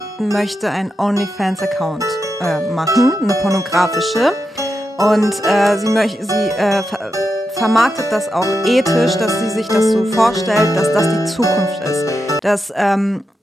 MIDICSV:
0, 0, Header, 1, 2, 480
1, 0, Start_track
1, 0, Tempo, 857143
1, 651, Time_signature, 4, 2, 24, 8
1, 6940, End_track
2, 0, Start_track
2, 0, Title_t, "Harpsichord"
2, 0, Program_c, 0, 6
2, 0, Note_on_c, 0, 66, 72
2, 80, Note_off_c, 0, 66, 0
2, 172, Note_on_c, 0, 67, 71
2, 638, Note_off_c, 0, 67, 0
2, 652, Note_on_c, 0, 66, 62
2, 889, Note_on_c, 0, 74, 72
2, 1037, Note_off_c, 0, 74, 0
2, 1115, Note_off_c, 0, 66, 0
2, 1124, Note_on_c, 0, 69, 64
2, 1127, Note_on_c, 0, 71, 75
2, 1244, Note_off_c, 0, 71, 0
2, 1246, Note_on_c, 0, 73, 66
2, 1363, Note_off_c, 0, 73, 0
2, 1367, Note_on_c, 0, 74, 66
2, 1516, Note_off_c, 0, 74, 0
2, 1591, Note_off_c, 0, 69, 0
2, 1607, Note_on_c, 0, 76, 73
2, 1608, Note_on_c, 0, 67, 64
2, 1756, Note_off_c, 0, 67, 0
2, 1756, Note_off_c, 0, 76, 0
2, 1843, Note_on_c, 0, 74, 71
2, 1844, Note_on_c, 0, 66, 63
2, 1961, Note_off_c, 0, 74, 0
2, 1964, Note_on_c, 0, 73, 77
2, 1994, Note_off_c, 0, 66, 0
2, 2081, Note_off_c, 0, 73, 0
2, 2084, Note_on_c, 0, 64, 62
2, 2086, Note_on_c, 0, 71, 76
2, 2201, Note_on_c, 0, 69, 73
2, 2203, Note_off_c, 0, 71, 0
2, 2234, Note_off_c, 0, 64, 0
2, 2320, Note_off_c, 0, 69, 0
2, 2323, Note_on_c, 0, 62, 64
2, 2327, Note_on_c, 0, 71, 72
2, 2473, Note_off_c, 0, 62, 0
2, 2476, Note_off_c, 0, 71, 0
2, 2563, Note_on_c, 0, 73, 77
2, 2564, Note_on_c, 0, 61, 62
2, 2712, Note_off_c, 0, 73, 0
2, 2799, Note_on_c, 0, 69, 73
2, 2918, Note_off_c, 0, 69, 0
2, 2926, Note_on_c, 0, 67, 65
2, 3029, Note_off_c, 0, 61, 0
2, 3042, Note_off_c, 0, 67, 0
2, 3043, Note_on_c, 0, 69, 68
2, 3044, Note_on_c, 0, 64, 63
2, 3160, Note_off_c, 0, 69, 0
2, 3162, Note_on_c, 0, 71, 71
2, 3280, Note_off_c, 0, 71, 0
2, 3282, Note_on_c, 0, 73, 68
2, 3431, Note_off_c, 0, 73, 0
2, 3509, Note_off_c, 0, 64, 0
2, 3523, Note_on_c, 0, 66, 71
2, 3524, Note_on_c, 0, 74, 76
2, 3640, Note_off_c, 0, 74, 0
2, 3643, Note_on_c, 0, 71, 74
2, 3759, Note_off_c, 0, 71, 0
2, 3759, Note_on_c, 0, 73, 77
2, 3908, Note_off_c, 0, 73, 0
2, 3986, Note_off_c, 0, 66, 0
2, 3995, Note_on_c, 0, 74, 80
2, 3996, Note_on_c, 0, 67, 71
2, 4145, Note_off_c, 0, 67, 0
2, 4237, Note_on_c, 0, 66, 69
2, 4354, Note_off_c, 0, 66, 0
2, 4354, Note_on_c, 0, 64, 55
2, 4460, Note_off_c, 0, 74, 0
2, 4468, Note_on_c, 0, 62, 71
2, 4471, Note_on_c, 0, 71, 70
2, 4472, Note_off_c, 0, 64, 0
2, 4619, Note_off_c, 0, 62, 0
2, 4714, Note_on_c, 0, 55, 82
2, 4714, Note_on_c, 0, 64, 65
2, 4832, Note_off_c, 0, 64, 0
2, 4838, Note_on_c, 0, 66, 58
2, 4864, Note_off_c, 0, 55, 0
2, 4939, Note_off_c, 0, 71, 0
2, 4953, Note_off_c, 0, 66, 0
2, 4959, Note_on_c, 0, 74, 65
2, 4960, Note_on_c, 0, 52, 81
2, 4961, Note_on_c, 0, 67, 69
2, 5075, Note_off_c, 0, 52, 0
2, 5080, Note_on_c, 0, 54, 76
2, 5108, Note_off_c, 0, 67, 0
2, 5194, Note_off_c, 0, 54, 0
2, 5195, Note_on_c, 0, 64, 65
2, 5196, Note_on_c, 0, 55, 80
2, 5344, Note_off_c, 0, 55, 0
2, 5422, Note_off_c, 0, 74, 0
2, 5429, Note_on_c, 0, 57, 84
2, 5430, Note_on_c, 0, 72, 71
2, 5581, Note_off_c, 0, 57, 0
2, 5582, Note_off_c, 0, 72, 0
2, 5669, Note_on_c, 0, 71, 67
2, 5670, Note_on_c, 0, 55, 83
2, 5791, Note_off_c, 0, 55, 0
2, 5795, Note_on_c, 0, 54, 86
2, 5822, Note_off_c, 0, 71, 0
2, 5897, Note_off_c, 0, 64, 0
2, 5914, Note_off_c, 0, 54, 0
2, 5914, Note_on_c, 0, 52, 98
2, 5914, Note_on_c, 0, 69, 75
2, 5916, Note_on_c, 0, 60, 74
2, 6034, Note_off_c, 0, 52, 0
2, 6034, Note_on_c, 0, 50, 84
2, 6066, Note_off_c, 0, 69, 0
2, 6152, Note_on_c, 0, 52, 87
2, 6153, Note_on_c, 0, 67, 73
2, 6155, Note_off_c, 0, 50, 0
2, 6305, Note_off_c, 0, 52, 0
2, 6306, Note_off_c, 0, 67, 0
2, 6388, Note_off_c, 0, 60, 0
2, 6397, Note_on_c, 0, 62, 79
2, 6399, Note_on_c, 0, 54, 92
2, 6399, Note_on_c, 0, 66, 70
2, 6551, Note_off_c, 0, 54, 0
2, 6641, Note_on_c, 0, 50, 86
2, 6760, Note_off_c, 0, 50, 0
2, 6761, Note_on_c, 0, 48, 81
2, 6870, Note_off_c, 0, 66, 0
2, 6880, Note_on_c, 0, 50, 83
2, 6881, Note_off_c, 0, 48, 0
2, 6882, Note_on_c, 0, 69, 73
2, 6940, Note_off_c, 0, 50, 0
2, 6940, Note_off_c, 0, 62, 0
2, 6940, Note_off_c, 0, 69, 0
2, 6940, End_track
0, 0, End_of_file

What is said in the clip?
möchte einen OnlyFans-Account äh, machen, eine pornografische. Und äh, sie möchte, sie äh, ver vermarktet das auch ethisch, dass sie sich das so vorstellt, dass das die Zukunft ist. Dass, ähm,